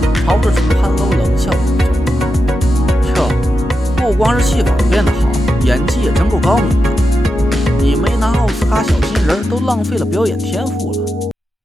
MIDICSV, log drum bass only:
0, 0, Header, 1, 2, 480
1, 0, Start_track
1, 0, Tempo, 545455
1, 620, Time_signature, 4, 2, 24, 8
1, 9955, End_track
2, 0, Start_track
2, 0, Title_t, "Log drum bass"
2, 0, Program_c, 0, 39
2, 26, Note_on_c, 0, 32, 80
2, 133, Note_off_c, 0, 32, 0
2, 265, Note_on_c, 0, 35, 98
2, 373, Note_off_c, 0, 35, 0
2, 381, Note_on_c, 0, 34, 96
2, 604, Note_off_c, 0, 34, 0
2, 621, Note_on_c, 0, 35, 109
2, 1306, Note_off_c, 0, 35, 0
2, 1340, Note_on_c, 0, 35, 108
2, 1564, Note_off_c, 0, 35, 0
2, 1579, Note_on_c, 0, 37, 99
2, 1944, Note_on_c, 0, 34, 87
2, 1958, Note_off_c, 0, 37, 0
2, 2276, Note_off_c, 0, 34, 0
2, 2300, Note_on_c, 0, 35, 92
2, 2524, Note_off_c, 0, 35, 0
2, 2541, Note_on_c, 0, 35, 104
2, 3225, Note_off_c, 0, 35, 0
2, 3260, Note_on_c, 0, 35, 103
2, 3484, Note_off_c, 0, 35, 0
2, 3499, Note_on_c, 0, 34, 92
2, 3840, Note_off_c, 0, 34, 0
2, 3864, Note_on_c, 0, 32, 85
2, 3972, Note_off_c, 0, 32, 0
2, 4104, Note_on_c, 0, 35, 95
2, 4212, Note_off_c, 0, 35, 0
2, 4219, Note_on_c, 0, 34, 109
2, 4444, Note_off_c, 0, 34, 0
2, 4460, Note_on_c, 0, 34, 119
2, 5145, Note_off_c, 0, 34, 0
2, 5179, Note_on_c, 0, 34, 103
2, 5404, Note_off_c, 0, 34, 0
2, 5419, Note_on_c, 0, 37, 104
2, 5785, Note_on_c, 0, 32, 90
2, 5798, Note_off_c, 0, 37, 0
2, 6117, Note_off_c, 0, 32, 0
2, 6140, Note_on_c, 0, 34, 96
2, 6364, Note_off_c, 0, 34, 0
2, 6381, Note_on_c, 0, 34, 120
2, 7066, Note_off_c, 0, 34, 0
2, 7101, Note_on_c, 0, 34, 102
2, 7325, Note_off_c, 0, 34, 0
2, 7339, Note_on_c, 0, 46, 107
2, 7456, Note_off_c, 0, 46, 0
2, 7580, Note_on_c, 0, 34, 91
2, 7697, Note_off_c, 0, 34, 0
2, 7822, Note_on_c, 0, 37, 101
2, 7938, Note_off_c, 0, 37, 0
2, 8061, Note_on_c, 0, 34, 99
2, 8177, Note_off_c, 0, 34, 0
2, 9955, End_track
0, 0, End_of_file